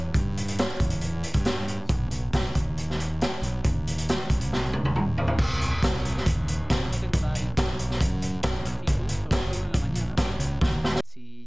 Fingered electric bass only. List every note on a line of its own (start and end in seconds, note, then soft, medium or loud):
0.14 0.65 G2 medium
0.79 1.22 E2 medium
1.34 1.77 G2 medium
1.89 2.06 B1 medium
2.10 2.28 B1 medium
2.33 2.50 B1 medium
2.55 3.23 D#2 medium
3.42 3.59 B1 medium
3.64 4.15 D#2 loud
4.30 4.72 C2 medium
4.83 5.26 D#2 medium
5.38 5.72 C2 medium
5.82 6.16 C2 medium
6.26 6.60 D#2 medium
6.70 6.87 C3 medium
6.90 7.08 A#1 loud
7.13 7.47 B1 medium
7.57 8.02 B1 medium
8.01 8.35 F#2 medium
8.43 8.61 B1 medium
8.65 8.74 B1 loud
8.87 9.21 G1 medium
9.30 9.65 G1 medium
9.74 10.08 A#1 loud
10.17 10.34 G2 medium
10.39 10.56 C#2 loud
10.61 10.95 D#2 loud